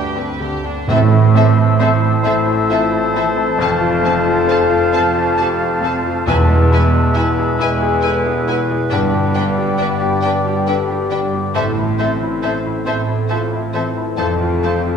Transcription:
Already playing: D2 G2 C3 D3 B3 C4 D4 G4 B4 G5
0.16 C4 D4 B4
0.41 D3 G4
0.64 B3 D4
0.87 A1 A2 C4 A4 C5 E5 A5
1.11 E3 E4
1.35 A3 C4 A4 E5
1.57 C4 E4
1.80 C4 E4 A4 C5 E5
2.02 E4 A4
2.23 A1 A2 C4 E4 A4 C5 E5
2.46 E4 A4
2.69 C4 E4 F4 A4 E5
2.92 C4 E4
3.13 E3 C4 A4 E5
3.37 A3 E4
3.58 F1 F2 C4 A4 F5 A5
3.80 C3 F4
4.03 A3 C4 A4 A5
4.25 F4
4.47 C4 A4 C5 A5
4.70 C4 F4
4.93 F1 F2 C4 C5 A5
4.97 A4
5.15 C4 F4
5.37 C4 G4 A4 A5
5.60 C4 F4
5.81 C3 C4 A4 A5
6.04 A3 F4
6.27 E1 E2 G#3 B3 E4 B4 E5 G#5
6.49 B2 G#3
6.71 G#3 E4 B4 G#5
6.94 G#3 E4
7.14 E4 B4 E5 G#5
7.38 G#4
7.58 E1 E2 E4 B4 E5 G#5
7.83 G#4
8.02 E4 A4 B4 G#5
8.26 E4 G#4
8.47 B2 E4 G#5
8.51 B4
8.70 G#3 G#4
8.90 G1 G2 D4 G4 B4 D5 G5
9.13 D3 G4
9.34 B3 D4 B4 G5
9.57 D4 G4
9.78 D4 B4 D5 G5
10.01 D4 G4
10.22 G1 G2 D4 B4 D5 G5
10.45 D4 G4
10.66 D4 A4 B4 G5
10.88 D4 G4
11.10 D3 D4 B4 G5
11.32 B3 G4
11.54 A1 A2 C4 A4 C5 E5
11.76 E3 E4
11.98 A3 C4 A4 C5 E5
12.21 C4 E4
12.42 C4 A4 C5 E5
12.64 E4 A4
12.86 A1 A2 C4 A4 C5 E5
13.07 E4 A4
13.28 C4 F4 A4 C5 E5
13.51 C4 E4
13.73 E3 C4 A4 C5 E5
13.96 A3 E4
14.17 F1 F2 C4 A4 C5 F5 A5
14.41 C3 F4
14.61 A3 C4 A4 F5 A5
14.65 C5
14.85 C4 F4

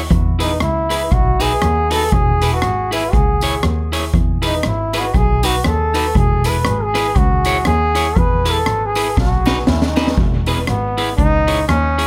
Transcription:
0.11 E2, kick, hi-hat pedal
0.39 D#4 E4 G#4 B4, open hi-hat, tambourine
0.60 C#2 E4, cross-stick, hi-hat pedal
0.89 E4 G#4 B4, open hi-hat, tambourine
1.12 B1 F#4, kick, hi-hat pedal
1.40 D#4 F#4 G#4 B4, open hi-hat, tambourine
1.62 D#2, cross-stick, hi-hat pedal
1.90 D#4 F#4 A4 B4, open hi-hat, tambourine
2.12 E1 G#4, kick, hi-hat pedal
2.41 E4 G#4 B4, open hi-hat, tambourine
2.53 F#4
2.62 G#1, cross-stick, hi-hat pedal
2.91 E4 G#4 B4, open hi-hat, tambourine
3.13 C#2 G#4, kick, hi-hat pedal
3.41 E4 G#4 C#5, open hi-hat, tambourine
3.63 D#2, muted clean electric guitar stroke, cross-stick, hi-hat pedal
3.92 E4 G#4 C#5, open hi-hat, tambourine
4.14 E2, kick, hi-hat pedal
4.42 E4 G#4 B4, open hi-hat, tambourine
4.46 D#4
4.63 G#1, cross-stick, hi-hat pedal
4.67 E4
4.93 E4 G#4 B4, open hi-hat, tambourine
5.00 F#4
5.14 B1 G#4, kick, hi-hat pedal
5.43 D#4 F#4 B4, open hi-hat, tambourine
5.64 D#2 A4, cross-stick, hi-hat pedal
5.94 D#4 F#4 B4, open hi-hat, tambourine
6.15 E1 G#4, kick, hi-hat pedal
6.44 E4 G#4 B4, open hi-hat, tambourine
6.50 B4
6.65 G#1, cross-stick, hi-hat pedal
6.83 G#4
6.94 E4 G#4 B4, cross-stick, open hi-hat, tambourine
7.15 C#2 F#4, kick, hi-hat pedal
7.45 E4 G#4 C#5, open hi-hat, tambourine
7.65 D#2 G#4, muted clean electric guitar stroke, cross-stick, hi-hat pedal
7.95 E4 G#4 C#5, open hi-hat, tambourine
8.16 E2 B4, kick, hi-hat pedal
8.45 E4 G#4 B4, open hi-hat, tambourine
8.52 A4
8.66 G#1, cross-stick, hi-hat pedal
8.86 G#4
8.95 E4 G#4 B4, open hi-hat, tambourine
9.17 B1 F#4, kick, snare
9.45 D#4 F#4 B4, snare, tambourine
9.67 D#2 E4, snare
9.82 snare
9.86 D#4
9.96 D#4 F#4 B4, snare, tambourine
10.07 snare
10.18 E1, kick
10.46 E4 G#4 B4, open hi-hat
10.67 G#1 B3, cross-stick, hi-hat pedal
10.97 E4 G#4 B4, open hi-hat
11.17 C#2 D#4, kick, hi-hat pedal
11.47 E4 G#4 C#5, open hi-hat
11.68 D#2 C#4, muted clean electric guitar stroke, cross-stick, hi-hat pedal
11.98 E4 G#4 C#5, open hi-hat

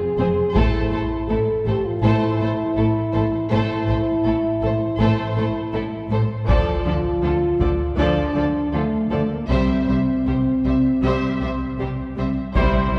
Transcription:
Already playing: G#4
0.18 F1 F2 C4 G#4 C5
0.55 A1 A2 A3 E4 A4 C5, taiko
0.91 A1 A2 A3 A4 C5
1.28 A1 A2 A3 E4 A4
1.66 A1 A2 A3 G4 A4 C5
1.85 F4
2.03 A1 A2 A3 E4 A4 C5
2.41 A1 A2 A3 A4 C5
2.77 A1 A2 A3 E4 A4
3.13 A1 A2 A3 A4 C5
3.50 A1 A2 A3 E4 A4 C5
3.88 A1 A2 A3 A4 C5
4.25 A1 A2 A3 E4 A4
4.62 A1 A2 A3 A4 C5
4.99 A1 A2 A3 E4 A4 C5
5.36 A1 A2 A3 A4 C5
5.74 A1 A2 A3 E4 A4
6.11 A1 A2 A3 A4 C5
6.47 D2 D3 F3 F4 A4 D5, taiko
6.85 D2 D3 F3 A4 D5
7.22 D2 D3 F3 F4 A4
7.60 D2 D3 F3 A4 D5, taiko
7.97 D2 D3 F3 D4 A4 D5
8.35 D2 D3 F3 A4 D5
8.72 D2 D3 F3 A3 F4 A4
9.10 D2 D3 F3 A3 A4 D5
9.31 A#3
9.48 C2 C3 G3 C4 C5 E5
9.88 C2 C3 G3 C5 E5
10.26 C2 C3 G3 G4 C5
10.64 C2 C3 G3 C5 E5
11.03 C2 C3 G3 C5 E5
11.40 C2 C3 G3 C5 E5
11.79 C2 C3 G3 G4 C5
12.17 C2 C3 G3 C5 E5
12.55 C2 C3 G3 E4 C5, taiko
12.93 G3 E4 C5

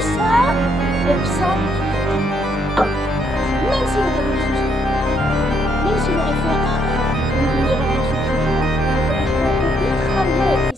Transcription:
Already playing: G#1 G#2
0.04 D#3 D#4
0.17 F1 F2 F5
0.29 C#4 G#4
0.41 C#5 F5
0.53 F3 C#4
0.66 F5
0.79 C#4 G#4
0.91 C#5 F5
1.03 F3 C#4
1.16 G1 G2 D#5
1.29 D#4 G4
1.42 C5 D#5
1.53 G3 D#4
1.66 D#5
1.79 D#4 G4
1.92 C5 D#5
2.05 G3 D#4
2.18 G1 G2 D5
2.31 D4 G4
2.43 B4 D5
2.55 D3 D4
2.68 D5
2.81 D4 G4
2.94 B4 D5
3.07 D3 D4
3.19 C1 C2 D#5
3.32 D#4
3.36 C5
3.44 C4
3.53 G4
3.69 D#5
3.86 G4
3.94 C4
4.02 D#4 C5
4.19 G2 D#5
4.31 D#4
4.35 C5
4.43 C4
4.51 G4
4.68 D#5
4.84 G4
4.92 C4
5.01 C5
5.06 D#4
5.17 D1 D2 F5
5.30 D4 B4
5.42 B3
5.50 G4
5.67 F5
5.84 G4
5.91 B3
5.99 D4 B4
6.16 D3 F5
6.28 D4
6.32 B4
6.40 B3
6.48 G4
6.64 F5
6.80 G4
6.89 B3
6.97 B4
7.01 D4
7.13 D#1 D#2 D#5
7.30 C5
7.38 C4
7.47 G4
7.63 D#5
7.80 G4
7.88 C4
7.96 C5
8.12 D#1 D#2 D#5
8.25 C4 C5
8.37 D#3
8.45 G4
8.61 D#5
8.78 G4
8.86 C4
8.94 C5
9.09 C1 C2 D#5
9.26 C5
9.35 C4
9.43 G4
9.60 D#5
9.76 G4
9.83 C4
9.92 C5
10.08 G2 D#5
10.24 C5
10.31 C4
10.39 G4
10.55 D#5

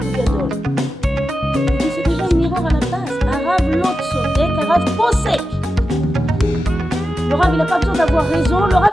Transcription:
Already playing: F3 D4 E4 C5
0.00 C2 A4, muted clean electric guitar stroke, open hi-hat
0.14 C4
0.26 C#2 E3 C#4 D#4 B4, kick, closed hi-hat
0.40 muted clean electric guitar stroke
0.51 G#3, closed hi-hat
0.65 C#3 B3
0.77 B3, snare, closed hi-hat
1.03 C#2 C#5, muted clean electric guitar stroke, kick, closed hi-hat
1.17 C#4
1.29 D#4 D#5, closed hi-hat
1.42 C#2
1.54 C#3 E3 C#4 D#4 B4 C#5, muted clean electric guitar stroke, snare, closed hi-hat
1.67 B3, kick
1.80 muted clean electric guitar stroke, snare, closed hi-hat
2.05 A#1 C#4 A#4, kick, open hi-hat
2.19 D#4
2.30 B1 C#3 B3 C#4 A#4, kick, closed hi-hat
2.37 D#3
2.44 muted clean electric guitar stroke
2.56 B1 A#3, closed hi-hat
2.70 B3, kick
2.82 B2 B3, snare, closed hi-hat
3.07 B4, muted clean electric guitar stroke, snare, closed hi-hat
3.21 G#2 C#4, kick
3.32 D#4 C#5, closed hi-hat
3.58 F#2, muted clean electric guitar stroke, kick, closed hi-hat
3.73 B3
3.84 D#5, snare, closed hi-hat
3.99 C#4
4.09 F1, muted clean electric guitar stroke, open hi-hat
4.24 C#4
4.35 F#1 F#3 A#3 E4 G#4, kick, closed hi-hat
4.49 muted clean electric guitar stroke
4.61 G#3, closed hi-hat
4.75 F#2 A#3
4.87 A#3, snare, closed hi-hat
5.12 C#2, muted clean electric guitar stroke, kick, closed hi-hat
5.26 C#4
5.38 D#4, closed hi-hat
5.52 F#1
5.63 F#2 G#5, muted clean electric guitar stroke, snare, closed hi-hat
5.77 A#3, kick
5.89 D#2 D#3 B3 C#4 G4 F#5, muted clean electric guitar stroke, snare
6.03 high tom
6.15 D#2 C#4, mid tom
6.29 D#4, floor tom
6.39 E2 E3 B3 D#4 G#4, kick, crash
6.55 muted clean electric guitar stroke
6.66 E2 G#3 F#4, kick, closed hi-hat
6.80 B3
6.91 E2 B3 G#4, snare, closed hi-hat
7.17 E2, muted clean electric guitar stroke, snare, closed hi-hat
7.31 C#4
7.43 E3 D#4 A#4, kick, closed hi-hat
7.68 muted clean electric guitar stroke, snare, closed hi-hat
7.82 E2 B3, kick
7.94 B4, snare, closed hi-hat
8.08 G#2 C#4, kick
8.19 F#1, muted clean electric guitar stroke, open hi-hat
8.33 G1 C#4
8.44 G#1 F#3 A#3 B3 G#4 A#4, kick, closed hi-hat
8.59 muted clean electric guitar stroke
8.71 G#1 G#3, kick, closed hi-hat

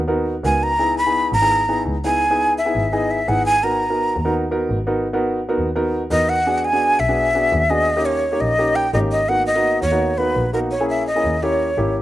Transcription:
Already playing: D#2
0.07 B3 D#4 F#4 A#4
0.44 C#2 B3 D#4 F#4 A#4 G#5
0.63 A#5
0.79 B3 D#4 E4 G#4
0.98 B5
1.06 B3 D#4 E4 G#4
1.32 G#1 A#5
1.41 B3 D#4 E4 G#4
1.68 B3 D#4 E4 G#4
1.86 C#2
2.04 B3 D#4 E4 G#4 G#5
2.30 B3 D#4 E4 G#4
2.58 E5
2.65 B3 D#4 E4 G#4
2.75 G#1
2.92 B3 D#4 E4 G#4 D#5
3.11 E5
3.28 G#1 B3 D#4 E4 G#4 F#5
3.46 G#5
3.63 B3 D#4 F#4 A#4 A#5
3.90 B3 D#4 F#4 A#4
4.16 D#2
4.25 B3 D#4 F#4 A#4
4.51 B3 D#4 F#4 A#4
4.70 G#1
4.87 B3 D#4 F#4 A#4
5.13 B3 D#4 F#4 A#4
5.49 B3 D#4 F#4 A#4
5.58 D#2
5.75 B3 D#4 F#4 A#4
6.11 E2 B3 D#4 F#4 A#4 D#5
6.29 F#5
6.46 B3 D4 F#4 G#4
6.58 F#5
6.65 G#5
6.73 B3 D4 F#4 G#4
6.99 B1 E5
7.08 B3 D4 F#4 G#4
7.35 B3 D4 F#4 G#4
7.52 D#2
7.70 B3 D4 F#4 G#4 D#5
7.96 A#3 C#4 D#4 G4
8.05 C#5
8.32 A#3 C#4 D#4 G4
8.41 A#1 D#5
8.58 A#3 C#4 D#4 G4
8.76 G5
8.94 G#1 A#3 C#4 D#4 G4 D#5
9.12 D#5
9.29 A#3 B3 D#4 F#4 F#5
9.46 D#5
9.55 A#3 B3 D#4 F#4
9.82 D#2 C#5
9.91 A#3 B3 D#4 F#4
10.18 A#3 B3 D#4 F#4 B4
10.35 A#1
10.53 A#3 B3 D#4 F#4 A#4
10.71 C#5
10.80 A#3 C#4 E4 G#4
10.90 E5
11.07 D#5
11.15 A#3 C#4 E4 G#4
11.24 D#2
11.42 A#3 C#4 E4 G4 C#5
11.77 G#1 A#3 C#4 E4 G4

